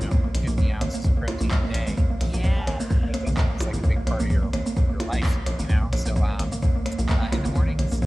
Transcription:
0.01 analog synth bass G#1, shaker
0.11 synth arpeggio sound A#3, kick, percussion blips, shaker
0.24 synth arpeggio sound A#3
0.35 analog synth bass A#1, closed hi-hat, percussion blips
0.48 analog synth bass A#1, synth arpeggio sound A#3, shaker
0.58 synth arpeggio sound A#3, kick, percussion blips, shaker
0.81 analog synth bass G#1, synth arpeggio sound A#3, closed hi-hat, percussion blips
0.94 synth arpeggio sound A#3, shaker
1.04 analog synth bass A#1, kick, percussion blips, shaker
1.17 synth arpeggio sound A#3
1.28 synth arpeggio sound A#3, closed hi-hat, percussion blips
1.40 analog synth bass A#1, synth arpeggio sound A#3, shaker
1.51 synth arpeggio sound A#3, kick, clap, percussion blips, shaker
1.64 synth arpeggio sound A#3
1.74 analog synth bass A#1, closed hi-hat, percussion blips
1.87 analog synth bass G#1, synth arpeggio sound G#3, shaker
1.97 synth arpeggio sound A#3, kick, percussion blips, shaker
2.10 synth arpeggio sound A#3
2.21 analog synth bass A#1, synth arpeggio sound A#3, closed hi-hat, percussion blips
2.34 analog synth bass A#1, synth arpeggio sound A#3, shaker
2.44 synth arpeggio sound A#3, kick, percussion blips, shaker
2.57 synth arpeggio sound A#3
2.67 analog synth bass G#1, synth arpeggio sound A#3, closed hi-hat, percussion blips
2.80 synth arpeggio sound A#3, shaker
2.90 analog synth bass A#1, synth arpeggio sound A#3, kick, percussion blips, shaker
3.03 synth arpeggio sound A#3
3.14 synth arpeggio sound A#3, closed hi-hat, percussion blips
3.26 analog synth bass A#1, synth arpeggio sound A#3, shaker
3.37 synth arpeggio sound A#3, kick, clap, percussion blips, shaker
3.50 synth arpeggio sound A#3
3.60 analog synth bass A#1, synth arpeggio sound A#3, closed hi-hat, percussion blips
3.73 analog synth bass G#1, synth arpeggio sound A#3, shaker
3.83 synth arpeggio sound A#3, kick, percussion blips, shaker
3.96 synth arpeggio sound A#3
4.07 analog synth bass A#1, synth arpeggio sound A#3, closed hi-hat, percussion blips
4.20 analog synth bass A#1, synth arpeggio sound A#3, shaker
4.30 synth arpeggio sound A#3, kick, percussion blips, shaker
4.43 synth arpeggio sound A#3
4.53 analog synth bass G#1, synth arpeggio sound A#3, closed hi-hat, percussion blips
4.66 synth arpeggio sound A#3, shaker
4.77 analog synth bass A#1, synth arpeggio sound A#3, kick, percussion blips, shaker
4.89 synth arpeggio sound A#3
5.00 synth arpeggio sound A#3, closed hi-hat, percussion blips
5.13 analog synth bass A#1, synth arpeggio sound A#3, shaker
5.23 synth arpeggio sound A#3, kick, clap, percussion blips, shaker
5.36 synth arpeggio sound A#3
5.46 analog synth bass A#1, synth arpeggio sound A#3, closed hi-hat, percussion blips
5.59 analog synth bass G#1, synth arpeggio sound A#3, shaker
5.69 synth arpeggio sound A#3, kick, percussion blips, shaker
5.82 synth arpeggio sound A#3
5.93 analog synth bass A#1, synth arpeggio sound A#3, closed hi-hat, percussion blips
6.06 analog synth bass A#1, synth arpeggio sound A#3, shaker
6.16 synth arpeggio sound A#3, kick, percussion blips, shaker
6.29 synth arpeggio sound A#3
6.39 analog synth bass G#1, synth arpeggio sound A#3, closed hi-hat, percussion blips
6.52 synth arpeggio sound A#3, shaker
6.62 analog synth bass A#1, synth arpeggio sound A#3, kick, percussion blips, shaker
6.76 synth arpeggio sound A#3
6.86 synth arpeggio sound A#3, closed hi-hat, percussion blips
6.99 analog synth bass A#1, synth arpeggio sound A#3, shaker
7.09 synth arpeggio sound A#3, kick, clap, percussion blips, shaker
7.22 synth arpeggio sound A#3
7.32 analog synth bass A#1, synth arpeggio sound A#3, closed hi-hat, percussion blips
7.45 analog synth bass G#1, synth arpeggio sound A#3, shaker
7.56 synth arpeggio sound A#3, kick, percussion blips, shaker
7.68 synth arpeggio sound A#3
7.79 analog synth bass A#1, synth arpeggio sound A#3, closed hi-hat, percussion blips
7.92 analog synth bass A#1, synth arpeggio sound A#3, shaker

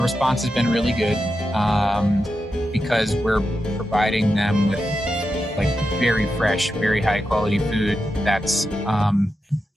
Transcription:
Already playing: upright bass C2, violin E5
0.00 steel-string acoustic guitar C3 G3 C4 E4 G4
0.15 violin D5
0.25 steel-string acoustic guitar C3 G3 C4 E4 G4
0.44 violin C5
0.53 upright bass D2, steel-string acoustic guitar C3 G3 C4 E4 G4
0.74 violin D5
0.82 upright bass E2, steel-string acoustic guitar C3 G3 C4 E4 G4, violin E5
1.03 violin G5
1.09 upright bass F2, steel-string acoustic guitar F3 C4 F4 G4, violin E5
1.39 steel-string acoustic guitar F3 C4 F4 G4
1.66 upright bass C2, steel-string acoustic guitar F3 C4 F4 G4
1.94 steel-string acoustic guitar F3 C4 F4 G4
2.24 upright bass E2, steel-string acoustic guitar E3 B3 D4 G#4
2.51 upright bass D2, steel-string acoustic guitar E3 B3 D4 G#4
2.79 upright bass C2, steel-string acoustic guitar E3 B3 D4 G#4
3.07 upright bass B1, steel-string acoustic guitar E3 B3 D4 G#4
3.35 upright bass A1, steel-string acoustic guitar E3 G3 C4 E4 A4
3.64 steel-string acoustic guitar E3 G3 C4 E4 A4
3.92 upright bass E1, steel-string acoustic guitar E3 G3 C4 E4 A4
4.20 steel-string acoustic guitar E3 G3 C4 E4 A4
4.48 upright bass A1, steel-string acoustic guitar D3 F3 C4 D4 A4
4.52 violin C5
4.69 violin D5
4.75 upright bass C2, steel-string acoustic guitar D3 F3 C4 D4 A4
4.79 violin E5
5.04 upright bass F2, steel-string acoustic guitar D3 F3 C4 D4 A4, violin F5
5.22 steel-string acoustic guitar C4 D4 A4, violin D5
5.31 upright bass D2, steel-string acoustic guitar D3 F3 C4 D4 A4
5.60 upright bass C2, steel-string acoustic guitar C3 F3 C4 E4 A4, violin E5
5.77 violin C5
5.89 upright bass A#1, steel-string acoustic guitar C3 F3 C4 E4 A4
6.16 upright bass A1, steel-string acoustic guitar C3 F3 C4 E4 A4
6.36 steel-string acoustic guitar C4 E4 A4
6.46 upright bass G1, steel-string acoustic guitar C3 F3 C4 E4 A4
6.73 upright bass A#1, steel-string acoustic guitar D3 F3 A#3 D4 A4
7.01 upright bass C2, steel-string acoustic guitar D3 F3 A#3 D4 A4
7.29 upright bass D2, steel-string acoustic guitar D3 F3 A#3 D4 A4
7.47 steel-string acoustic guitar A#3 D4 A4
7.58 upright bass A#1, steel-string acoustic guitar D3 F3 A#3 D4 A4
7.86 upright bass A1, steel-string acoustic guitar D3 G3 D4 E4 A4
8.15 upright bass D2, steel-string acoustic guitar D3 G3 D4 E4 A4
8.42 upright bass A2, steel-string acoustic guitar D3 G3 D4 E4 A4
8.59 steel-string acoustic guitar D4 E4 A4
8.70 upright bass G2, steel-string acoustic guitar D3 G3 D4 E4 A4
8.99 upright bass F2, steel-string acoustic guitar D3

